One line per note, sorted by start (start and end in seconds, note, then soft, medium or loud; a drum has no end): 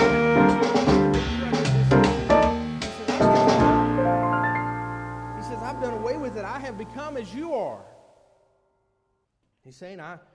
0.00 0.84 A#3 medium
0.00 0.84 A#4 medium
0.08 0.47 D#2 medium
0.35 0.47 D3 medium
0.35 0.47 G3 medium
0.35 0.47 C4 medium
0.35 0.47 F4 medium
0.35 0.47 A#4 medium
0.48 0.86 F2 medium
0.48 hi-hat pedal medium
0.61 snare medium
0.74 snare medium
0.86 1.24 D2 medium
0.86 1.10 D3 medium
0.86 1.10 G3 medium
0.86 1.10 C4 medium
0.86 1.11 F4 medium
0.86 1.11 G4 medium
0.86 snare medium
1.13 kick medium
1.13 crash medium
1.25 1.63 D#2 medium
1.52 snare medium
1.65 2.03 C2 medium
1.65 hi-hat pedal medium
1.65 ride medium
1.91 2.03 D3 medium
1.91 2.02 G3 medium
1.91 2.03 C4 medium
1.91 2.03 F4 medium
1.91 2.03 A#4 medium
1.91 ride soft
2.04 2.16 D2 medium
2.04 snare soft
2.04 hi-hat pedal medium
2.04 ride medium
2.16 2.28 A#1 medium
2.29 2.41 G1 medium
2.29 2.41 F3 medium
2.29 2.41 A#3 medium
2.29 2.41 D#4 medium
2.29 2.41 A4 medium
2.29 2.41 D5 medium
2.29 kick medium
2.29 ride soft
2.42 2.80 D#2 medium
2.42 ride soft
2.80 3.19 F2 medium
2.80 hi-hat pedal soft
2.80 ride medium
3.08 snare soft
3.08 ride soft
3.19 3.58 G2 medium
3.19 3.59 C3 medium
3.19 3.57 F3 medium
3.19 3.59 A#3 medium
3.19 3.59 D#4 medium
3.19 3.59 A4 medium
3.19 hi-hat pedal medium
3.34 snare medium
3.47 snare medium
3.58 7.39 A#1 medium
3.58 7.42 A#2 medium
3.58 7.43 F3 medium
3.58 7.43 C4 medium
3.58 7.44 D4 medium
3.58 7.44 A4 medium
3.58 kick medium
3.58 crash medium
3.85 cymbal swell soft
3.98 7.39 C5 soft
4.05 7.43 F5 soft
4.14 7.47 A5 soft
4.22 7.51 C6 soft
4.33 7.56 F6 soft
4.43 7.62 A6 soft
4.55 7.68 C7 soft